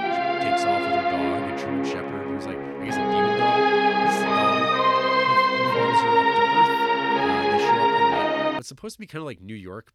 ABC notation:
X:1
M:3/4
L:1/8
Q:1/4=63
K:Ab
V:1 name="Violin section"
f4 z2 | a3 e' c'2 | b3 a b e |]
V:2 name="Viola section"
F4 z2 | A3 e c2 | B3 A B E |]
V:3 name="Violin section"
F4 z2 | A3 e c2 | B3 A B E |]
V:4 name="Cello section" clef=bass
D,6 | C,6 | D,6 |]
V:5 name="Double bass section" clef=bass
D,,6 | C,,6 | D,,6 |]